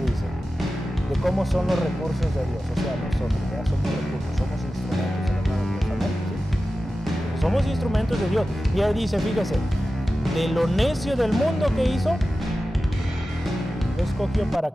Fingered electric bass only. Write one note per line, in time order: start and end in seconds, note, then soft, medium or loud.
0.08 0.38 E1 medium
0.45 0.59 E1 medium
0.63 1.07 B1 medium
1.15 1.45 C2 medium
1.51 1.66 D2 medium
1.70 2.00 B1 medium
2.07 2.21 C2 medium
2.23 2.53 E1 medium
2.60 2.74 E1 medium
2.77 3.07 B1 medium
3.13 3.28 D2 medium
3.31 3.60 B1 medium
3.66 3.81 G1 medium
3.84 4.14 D2 medium
4.20 4.35 E1 medium
4.38 4.68 B1 medium
4.74 4.89 B1 medium
4.91 5.36 F#2 medium
5.46 5.75 G2 medium
5.82 5.96 A2 medium
6.00 6.29 F#2 medium
6.35 6.50 G1 medium
6.53 6.82 A1 medium
6.88 7.03 A1 medium
7.06 7.35 E2 medium
7.42 7.56 G2 medium
7.59 7.89 E2 loud
7.95 8.09 C2 medium
8.13 8.42 G1 medium
8.49 8.63 D#2 medium
8.65 8.95 E1 medium
9.02 9.16 E1 medium
9.19 9.64 B1 medium
9.72 10.02 C2 medium
10.08 10.23 D2 medium
10.26 10.56 B1 medium
10.62 10.77 C2 loud
10.79 11.09 B1 medium
11.15 11.30 B1 medium
11.32 11.62 F#2 medium
11.68 11.83 A2 medium
11.86 12.16 F#2 medium
12.21 12.36 D#2 medium
12.38 12.68 A1 medium
12.75 12.90 D#2 medium
12.93 13.22 E1 medium
13.28 13.43 E1 medium
13.45 13.90 B1 medium
13.99 14.29 C2 medium
14.35 14.50 D2 medium